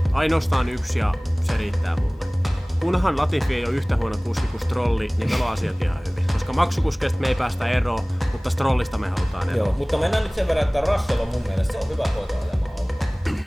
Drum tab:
RD |----------------|----------------|----------------|----------------|
HH |xxoxxxoxxxoxxxox|xxoxxxoxxxoxxxox|xxoxxxoxxxox-xox|xxoxxxoxxxoxxxox|
CP |----x-------x---|----x-------x---|----x-------x---|----x-------x---|
SD |--r-r--r-r--r-r-|r-r--r-r--r-r--r|-r--r-r--r-r--r-|r--r-r--r-r--r-r|
T2 |---o---------o--|---o------o----o|-------------o--|---o------o----o|
BD |o---o---o---o---|o---o---o---o---|o---o---o---o---|o---o---o---o---|

RD |----------------|x-x-x-x-x-x-x-x-|x-x-x-x-x-x-x-x-|
HH |xxoxxxoxxxoxxxox|xxoxxxoxxxoxxxox|xxoxxxoxxxoxxxox|
CP |----x-------x---|----x-------x---|----x-------x---|
SD |--r-r--r-r--r-r-|r-r--r-r--r-r--r|-r--r-r--r-r--r-|
T2 |-------------o--|---o------o----o|-------------o--|
BD |o---o---o---o---|o---o---o---o---|o---o---o---o---|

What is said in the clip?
Ainoastaan yksi ja se riittää mulle. Kunhan Latifi ei ole yhtä huono kuski kuin Strolli, niin meillä on asiat ihan hyvin. Koska maksukuskeista me ei päästä eroon, mutta Strollista me halutaan eroon. Joo, mutta mennään nyt sen verran, että Russell on mun mielestä se on hyvä poika ajamaan autoa.